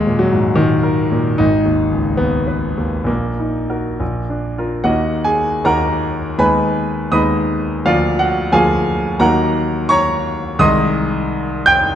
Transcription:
Already playing: D#2 G#3
0.07 A#2
0.19 F#3
0.32 G#2
0.56 A#2 D#3
0.83 A#4
1.12 A#2
1.38 G#1 D#4
1.65 D#2
1.91 C#2
2.17 D#2 B3
2.47 B4
2.77 D#2
3.04 A#1 A#3
3.39 D#4
3.70 F#4 A#4
4.00 A#1
4.30 D4
4.58 F4 A#4
4.84 D#2 A#3 D#4 F#4 D#5 F#5
5.24 G#4 G#5
5.64 D#2 A#3 D#4 F#4 A#4 F#5 A#5
6.38 D#2 G#3 B3 D#4 B4 G#5 B5
7.11 D#2 G#3 B3 D#4 D#5 B5 D#6
7.85 D2 F3 A#3 F4 D5 F5
8.19 F#4 F#5
8.52 D2 F3 A#3 F4 G#4 F5 G#5
9.19 D#2 F#3 A#3 D#4 A#4 F#5 A#5
9.89 C#5 A#5 C#6
10.59 C2 D#3 G#3 D#4 D#5 C6 D#6
11.66 G5 G6

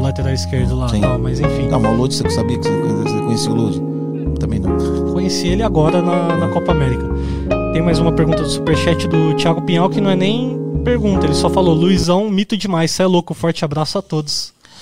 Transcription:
Already playing: F2 D#5 G#5
0.21 F2
0.62 C2
0.98 A1 F#3 D#4 F4
1.03 A4 D#5
1.39 A#1 D#3 A#3 C#4
1.44 G#4 C#5
1.84 C5
2.24 F2 A#4
2.63 D#3 C4 C#4 A#4
2.68 E4
2.75 F4
3.06 G#4
3.42 D#3 C4 C#4
3.47 A#4
4.26 D2
4.65 D#2 F#3 C#4 F4
4.70 G#4
5.48 A#1
5.85 F#3 C#4 F4 G#4
5.90 A#4
6.12 C#5
6.30 C5
6.70 C#2 A#4
7.10 C#2
7.47 A1 F#3 C#4 F4
7.51 G#4 D#5
7.88 A#1 D#3 A#3 C#4
7.93 G#4
8.32 C#5
8.67 B4
8.72 F2 C5
9.10 D#3 C4 C#4 G#4
9.15 G#4
9.90 D#3 C4 C#4
9.96 A#4
10.75 D2
11.12 D#2 F#3 C#4 F4
11.17 G#4
11.97 A#1

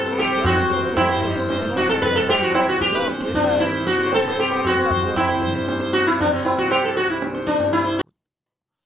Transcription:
Already playing: C2 G2 C3 A4
0.04 C3 C5
0.18 G4, tabla na
0.32 C5
0.44 F#4, tabla na, tabla ge
0.58 C2 C5
0.70 C5, tabla ge
0.83 C5
0.97 E4, tabla na, tabla ge
1.09 G2 C5
1.22 C5, tabla ge
1.36 C5
1.49 C5, tabla te
1.62 C5
1.68 C3
1.76 F#4, tabla te
1.89 A4
2.02 B4, tabla tin, tabla ge
2.16 A4
2.23 C3
2.29 G4, tabla na
2.43 F#4
2.54 E4, tabla na
2.69 F#4
2.76 C2
2.81 G4, tabla ke
2.95 B4, tabla te
3.08 C5, tabla te
3.21 C5, tabla te
3.29 G2
3.35 D4, tabla ke
3.47 C5, tabla te
3.60 E4, tabla te
3.73 C5
3.84 C3 F#4, tabla te
4.00 C5
4.12 A4, tabla tin
4.28 C5
4.35 C3
4.39 G4, tabla na
4.53 C5
4.65 F#4, tabla na, tabla ge
4.79 C5
4.90 C2 C5, tabla ge
5.04 C5
5.16 E4, tabla na, tabla ge
5.29 C5
5.42 G2 C5, tabla ge
5.55 C5
5.68 C5, tabla te
5.80 C5
5.93 C3 F#4, tabla te
6.07 E4
6.20 D4, tabla tin, tabla ge
6.33 C4
6.45 E4, tabla na
6.52 C3
6.58 F#4, tabla ke
6.71 G4, tabla na
6.85 A4
6.97 F#4, tabla te
7.06 C2
7.10 E4
7.22 tabla te
7.35 C5, tabla te
7.47 D4, tabla ke
7.58 G2, tabla te
7.73 E4, tabla te
7.84 C5

